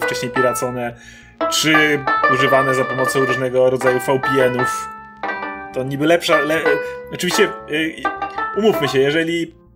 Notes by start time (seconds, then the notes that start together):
Already playing: A2
0.02 B4
0.36 A4
1.41 E4
1.74 G4
2.07 A4
2.23 D5
2.31 D5
2.39 D5
2.47 D5
2.52 D5
2.60 D5
2.68 D5
2.77 D5
2.83 D5
2.89 D5
2.98 D5
3.06 D5
3.15 D5
3.21 D5
3.29 D5
3.81 G3
3.86 G4
4.23 A4
4.40 B4
4.59 A4
5.23 G3
5.28 G4
5.42 D4
6.33 D5
6.66 B4
7.31 A2 A4
8.05 G4
8.22 G4
8.38 A4
8.73 G4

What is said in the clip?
wcześniej piracone, czy używane za pomocą różnego rodzaju VPN-ów. To niby lepsza. Le... Oczywiście e, umówmy się, jeżeli